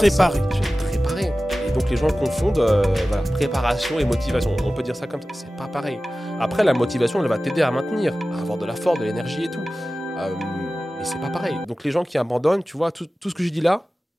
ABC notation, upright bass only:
X:1
M:4/4
L:1/16
Q:"Swing 16ths" 1/4=103
K:Gmix
V:1 name="Upright bass" clef=bass
C,, z G,,, G,,,3 C,, z4 C,,3 E,, z | C,, z G,,, G,,,3 C,, z4 C,, z E,, G,,, C,, | z16 | z16 |
z16 |]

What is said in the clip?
préparer. Je vais me préparer. Et donc les gens confondent euh, voilà, préparation et motivation. On peut dire ça comme ça. C'est pas pareil. Après, la motivation, elle va t'aider à maintenir, à avoir de la force, de l'énergie et tout. Euh, mais c'est pas pareil. Donc les gens qui abandonnent, tu vois, tout, tout ce que j'ai dit là,